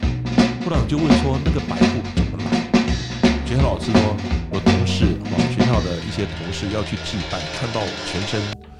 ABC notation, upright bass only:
X:1
M:4/4
L:1/8
Q:"Swing" 1/4=168
K:E
V:1 name="Upright bass" clef=bass
B,,,4 C,,2 D,,2 | E,,2 F,,,2 G,,,2 A,,,2 | B,,,2 C,,2 D,,2 F,,2 | E,,2 F,,2 G,,2 B,,2 |
E,,8- | E,,8 |]